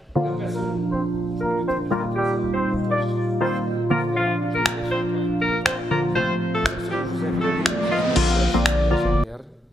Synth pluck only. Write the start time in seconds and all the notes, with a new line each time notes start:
0.15 D3 F3 A#3 F4
1.91 D#3 G3 A#3 F4
3.41 D#3 G3 A#3 F4
3.90 D3 F3 A#3 F4
5.91 D3 F3 A#3 F4
6.15 C3 F3 A3 F4
8.16 D3 F3 A#3 F4
8.54 D3 F3 A#3 C4
8.91 D3 F3 A#3 F4